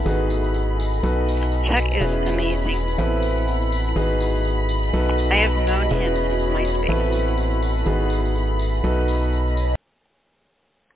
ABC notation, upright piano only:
X:1
M:4/4
L:1/8
Q:"Swing 16ths" 1/4=123
K:E
V:1 name="Upright piano"
[B,DFGB]4 [B,DFAB]4 | [B,CEGB]4 [B,=CEAB]4 | [B,DFGB]4 [B,DFAB]4 | [B,CEGB]4 [B,=CEAB]4 |
[B,DFGB]4 [B,DFAB]4 |]